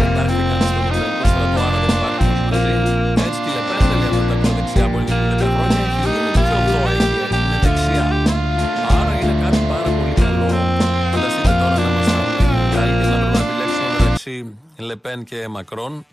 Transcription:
Already playing: fingered electric bass F1, steel-string acoustic guitar F2 C3, tenor saxophone A#3
0.00 steel-string acoustic guitar F3 A#3 C4 F4
0.28 steel-string acoustic guitar F3 A#3 C4 F4, tenor saxophone C4, closed hi-hat
0.61 overdriven electric guitar F4, snare, closed hi-hat
0.91 steel-string acoustic guitar A#3 C4 F4, tenor saxophone D#4, closed hi-hat
0.95 steel-string acoustic guitar F3
1.23 fingered electric bass F1, steel-string acoustic guitar F2 C3 F3 A#3 C4 F4, tenor saxophone F4, kick, closed hi-hat
1.55 steel-string acoustic guitar F3 A#3 C4 F4, tenor saxophone D4, closed hi-hat
1.88 steel-string acoustic guitar F3 A#3 C4 F4, snare, closed hi-hat
2.18 fingered electric bass A#1, overdriven electric guitar A#2, tenor saxophone C4, steel-string acoustic guitar C4 D4 F4, kick, closed hi-hat
2.51 steel-string acoustic guitar A#2 F3 C4 D4 F4, tenor saxophone A#3, closed hi-hat
2.83 steel-string acoustic guitar C4 D4 F4, closed hi-hat
3.17 tenor saxophone D4, overdriven electric guitar F4, snare, closed hi-hat
3.49 overdriven electric guitar C4, closed hi-hat
3.66 snare
3.79 fingered electric bass A#1, steel-string acoustic guitar A#2 F3 C4 D4 F4, kick, closed hi-hat
4.11 fingered electric bass A#1, overdriven electric guitar A#3, steel-string acoustic guitar C4 D4 F4, closed hi-hat
4.42 steel-string acoustic guitar F3 C4 D4 F4, snare, closed hi-hat
4.75 fingered electric bass A#1, steel-string acoustic guitar A#2 G3 A#3 D4 G4, kick, closed hi-hat
5.07 fingered electric bass A#1, overdriven electric guitar A#2, tenor saxophone A#3, closed hi-hat
5.38 tenor saxophone C4, steel-string acoustic guitar D4 G4, closed hi-hat
5.43 steel-string acoustic guitar A#3
5.70 overdriven electric guitar G4, snare, closed hi-hat
6.03 steel-string acoustic guitar A#3 G4, overdriven electric guitar D4, tenor saxophone D#4, closed hi-hat
6.34 fingered electric bass A#1, steel-string acoustic guitar A#2 G3 A#3 D4 G4, tenor saxophone F4, kick, closed hi-hat
6.67 overdriven electric guitar G3, steel-string acoustic guitar A#3 D4 G4, closed hi-hat
6.86 tenor saxophone G4
6.99 steel-string acoustic guitar G3 A#3 D4 G4, snare, closed hi-hat
7.31 fingered electric bass A#1, steel-string acoustic guitar A#3 D4 G4, tenor saxophone G4, closed hi-hat
7.62 fingered electric bass D2, steel-string acoustic guitar D3 F3 A3 D4 F4, tenor saxophone F4, kick, closed hi-hat
7.94 steel-string acoustic guitar A3 D4 F4, closed hi-hat
8.11 tenor saxophone G4
8.26 tenor saxophone F4, overdriven electric guitar F4, snare, closed hi-hat
8.57 steel-string acoustic guitar A3 D4 F4, closed hi-hat
8.75 snare
8.89 fingered electric bass D2, steel-string acoustic guitar D3 F3 A3 D4 F4, kick, closed hi-hat
9.21 fingered electric bass D2, steel-string acoustic guitar A3 D4 F4, closed hi-hat
9.51 steel-string acoustic guitar F3 A3 D4 F4, snare, closed hi-hat
9.84 fingered electric bass D2, steel-string acoustic guitar A3 D4 F4, closed hi-hat
10.16 steel-string acoustic guitar F2 C3 F3 A#3 C4 F4, fingered electric bass F2, kick, closed hi-hat
10.21 tenor saxophone A#3
10.49 steel-string acoustic guitar F3 A#3 C4 F4, tenor saxophone C4, closed hi-hat
10.80 overdriven electric guitar F4, snare, closed hi-hat
11.12 steel-string acoustic guitar F3 A#3 C4 F4, closed hi-hat
11.17 tenor saxophone D#4
11.44 steel-string acoustic guitar F2 C3 F3 A#3 C4 F4, fingered electric bass F2, kick, closed hi-hat
11.48 tenor saxophone F4
11.76 steel-string acoustic guitar F3 A#3 C4 F4, tenor saxophone D4, closed hi-hat
12.07 steel-string acoustic guitar F3 A#3 C4 F4, snare, closed hi-hat
12.39 fingered electric bass A#1, overdriven electric guitar A#2, steel-string acoustic guitar C4 D4 F4, kick, closed hi-hat
12.43 tenor saxophone C4
12.70 steel-string acoustic guitar A#2 F3 C4 D4 F4, closed hi-hat
12.76 tenor saxophone A#3
13.02 steel-string acoustic guitar C4 D4 F4, closed hi-hat
13.34 overdriven electric guitar F4, snare, closed hi-hat
13.39 tenor saxophone D4
13.66 steel-string acoustic guitar C4 D4 F4, closed hi-hat
13.98 fingered electric bass A#1, steel-string acoustic guitar A#2 F3 C4 D4 F4, kick, closed hi-hat

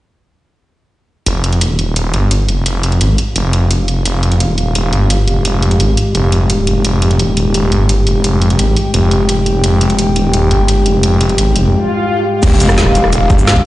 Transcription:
1.26 detuned saw bass F1, analog synth pad G#3 G4 F5, closed hi-hat
1.44 closed hi-hat
1.53 closed hi-hat
1.61 closed hi-hat
1.79 detuned saw bass D#1, closed hi-hat
1.96 closed hi-hat
2.14 detuned saw bass G1, closed hi-hat
2.31 closed hi-hat
2.49 detuned saw bass F1, closed hi-hat
2.66 closed hi-hat
2.83 closed hi-hat
2.92 closed hi-hat
3.01 detuned saw bass G#1, closed hi-hat
3.18 closed hi-hat
3.36 detuned saw bass F1, closed hi-hat
3.53 closed hi-hat
3.71 closed hi-hat
3.88 closed hi-hat
4.05 detuned saw bass F1, closed hi-hat
4.23 closed hi-hat
4.32 closed hi-hat
4.40 closed hi-hat
4.58 detuned saw bass D#1, closed hi-hat
4.75 closed hi-hat
4.93 detuned saw bass G1, closed hi-hat
5.10 closed hi-hat
5.28 detuned saw bass F1, closed hi-hat
5.45 closed hi-hat
5.62 closed hi-hat
5.71 closed hi-hat
5.80 detuned saw bass G#1, closed hi-hat
5.97 closed hi-hat
6.15 detuned saw bass F1, closed hi-hat
6.32 detuned saw bass F1, closed hi-hat
6.50 closed hi-hat
6.67 detuned saw bass F1, closed hi-hat
6.85 detuned saw bass F1, analog synth pad G5, closed hi-hat
7.02 closed hi-hat
7.11 closed hi-hat
7.19 closed hi-hat
7.37 detuned saw bass D#1, closed hi-hat
7.54 closed hi-hat
7.72 detuned saw bass G1, closed hi-hat
7.89 closed hi-hat
8.07 detuned saw bass F1, closed hi-hat
8.24 closed hi-hat
8.42 closed hi-hat
8.50 closed hi-hat
8.59 detuned saw bass G#1, closed hi-hat
8.76 closed hi-hat
8.94 detuned saw bass F1, closed hi-hat
9.11 closed hi-hat
9.29 closed hi-hat
9.46 closed hi-hat
9.64 detuned saw bass F1, closed hi-hat
9.81 closed hi-hat
9.90 closed hi-hat
9.99 closed hi-hat
10.16 detuned saw bass D#1, closed hi-hat
10.34 closed hi-hat
10.51 detuned saw bass G1, closed hi-hat
10.68 closed hi-hat
10.86 detuned saw bass F1, closed hi-hat
11.03 closed hi-hat
11.21 closed hi-hat
11.29 closed hi-hat
11.38 detuned saw bass G#1, closed hi-hat
11.56 detuned saw bass F1, closed hi-hat
11.73 swell
12.43 detuned saw bass F1, analog synth pad G#3 G4 F5, kick, closed hi-hat, crash, impact, cabasa
12.60 closed hi-hat, cabasa
12.69 cross-stick, cabasa
12.78 snare, closed hi-hat, cabasa
12.86 cross-stick
12.95 detuned saw bass D#1, closed hi-hat, cabasa
13.04 cross-stick
13.13 closed hi-hat, cabasa
13.30 detuned saw bass G1, kick, closed hi-hat, cabasa
13.39 cabasa
13.47 snare, closed hi-hat, cabasa
13.56 kick, closed hi-hat

